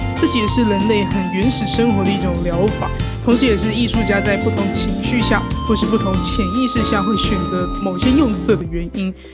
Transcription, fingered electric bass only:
0.01 G1
0.16 F1
0.48 A1
0.79 F1
1.42 C2
1.89 G1
2.21 D2
2.52 C2
2.68 F1
3.00 A1
3.47 D2
3.62 C2
3.78 B1
3.94 A#1
4.41 G2
4.73 F2
5.04 C2
5.20 A#1
5.51 D2
5.98 A#1
6.14 F2
6.30 E2
6.77 D#2
7.24 D#2
8.02 D#2

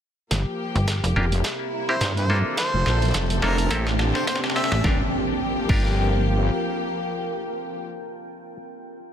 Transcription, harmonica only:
1.89 E4 C5
2.17 C5
2.58 C5
3.42 A#4
4.15 C5
4.28 C5
4.56 C5 E5

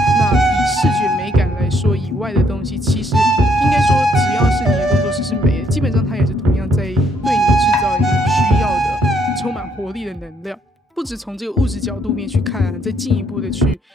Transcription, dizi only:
Already playing: G#5
0.34 F#5
0.76 A5
0.83 G#5
3.14 A5
3.33 A5
3.40 G#5
4.15 F#5
4.65 D5
4.73 C#5
4.78 D5
7.24 G#5
8.02 F#5
8.27 A5
8.44 A5
8.51 G#5
9.03 F#5

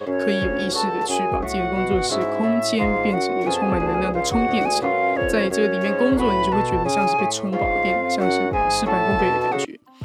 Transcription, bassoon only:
0.06 F#2
0.40 D2
0.74 C#2
1.08 F#2
1.43 A2
1.76 B2
2.11 G#2
2.44 A2
2.78 G#2
3.12 F#2
3.46 F2
3.80 D2
4.14 C#2
4.49 D2
4.82 F#2
5.16 F2
5.50 F#2
5.84 G#2
6.18 A2
6.51 B2
6.85 C#3
7.18 A2
7.52 G#2
7.86 F2
8.19 F#2
8.53 G#2
8.86 A2
9.19 B2
9.52 C#3

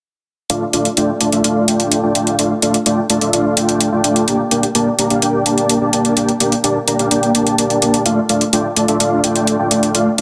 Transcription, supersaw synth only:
0.50 A3 D4 F4 D5 F5
0.73 A3 D4 F4 D5 F5
0.97 A3 D4 F4 D5 G5
1.21 A3 D4 F4 D5 A5
1.32 A3 D4 F4 D5 E5
1.44 A3 D4 F4 D5 F5
1.68 A3 D4 F4 G5
2.03 A3 D4 F4 D5 G5
2.15 A3 D4 F4 D5 G5
2.39 A3 D4 F4 D5 F5
2.62 A3 D4 F4 D5 F5
2.86 A3 D4 F4 D5 G5
3.10 A3 D4 F4 D5 A5
3.21 A3 D4 F4 D5 E5
3.33 A3 D4 F4 D5 F5
3.57 A3 D4 F4 D5 G5
3.92 A3 D4 F4 D5 G5
4.04 A3 D4 F4 D5 G5
4.28 A#3 D4 G4 D5 G5
4.51 A#3 D4 G4 D5 G5
4.75 A#3 D4 G4 D5 A5
4.99 A#3 D4 G4 D5 A#5
5.10 A#3 D4 G4 D5 F5
5.22 A#3 D4 G4 D5 G5
5.46 A#3 D4 G4 D5 A5
5.81 A#3 D4 G4 D5 A5
5.93 A#3 D4 G4 D5 A5
6.17 A#3 D4 G4 D5 G5
6.40 A#3 D4 G4 D5 G5
6.64 A#3 D4 G4 D5 A5
6.87 A#3 D4 G4 D5 A#5
6.99 A#3 D4 G4 D5 F5
7.11 A#3 D4 G4 D5 G5
7.35 A#3 D4 G4 D5 A5
7.58 A#3 D4 G4 D5 A5
7.82 A#3 D4 G4 D5 A5
8.06 A3 D4 F4 D5 F5
8.29 A3 D4 F4 D5 F5
8.53 A3 D4 F4 D5 G5
8.76 A3 D4 F4 D5 A5
8.88 A3 D4 F4 D5 E5
9.00 A3 D4 F4 D5 F5
9.24 A3 D4 F4 D5 G5
9.59 A3 D4 F4 D5 G5
9.71 A3 D4 F4 D5 G5
9.95 A3 D4 F4 D5 F5

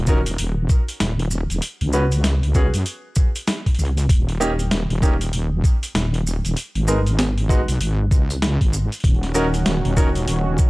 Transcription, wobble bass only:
Already playing: D#1
0.39 D#1
1.00 D#1
1.50 D#1
1.81 C#2
2.74 F#2
3.78 C#2
4.09 D#1
4.71 D#1
4.90 D#1
5.33 D#1
5.94 D#1
6.45 D#1
6.75 G#1
7.68 B1
7.80 G#1
8.11 C#2
8.61 G#1
9.04 D#1
9.66 D#1
9.85 D#1
10.27 D#1

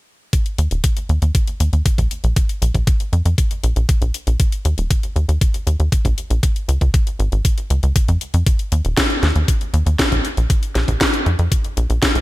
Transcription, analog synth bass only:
0.58 D#2
0.71 D#1
1.09 D#2
1.22 D#2
1.60 D#2
1.73 D#2
1.98 A#1
2.24 A#1
2.62 A#1
2.75 A#1
3.13 F2
3.25 F2
3.64 A#1
3.76 A#1
4.02 A#1
4.27 A#1
4.65 D#2
4.78 D#1
5.16 D#2
5.29 D#2
5.67 D#2
5.80 D#2
6.05 A#1
6.30 A#1
6.68 C#2
6.81 C#2
7.19 G#1
7.32 G#1
7.70 C#2
7.83 C#2
8.08 F2
8.34 F2
8.72 D#2
8.85 D#1
9.23 D#2
9.35 D#2
9.74 D#2
9.86 D#2
10.12 A#1
10.37 A#1
10.75 A#1
10.88 A#1
11.26 F2
11.39 F2
11.77 A#1
11.90 A#1
12.15 A#1

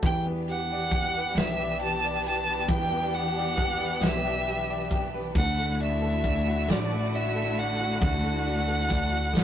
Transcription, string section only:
0.02 E3 B3 D4 G4
5.34 D3 A3 E4 F#4

